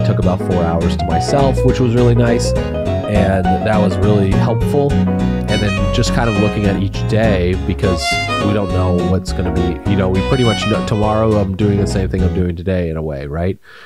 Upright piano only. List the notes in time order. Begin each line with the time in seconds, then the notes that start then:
0.39 G#3 B3 D#4 F#4 G#4
1.27 G#3 B3 D#4 F#4 G#4
2.16 G#3 B3 D#4 G#4 B4
2.56 G#3 B3 D#4 G#4 B4
3.90 G#3 B3 D#4 F#4 G#4
5.06 B3 C#4 D#4 F#4 B4
5.47 B3 C#4 D#4 F#4 B4
6.35 C4 D#4 F#4 G#4 C5
8.28 B3 C#4 F4 G#4 B4
9.45 A#3 C#4 E4 F#4 A#4
9.85 F#3 B3 D#4 F#4 B4
11.77 G#3 B3 D#4 E4 G#4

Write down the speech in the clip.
took about 4 hours to myself, which was really nice and that was really helpful and then just kind of looking at each day because we don't know what's going to be you know we pretty much know tomorrow i'm doing the same thing i'm doing today in a way right?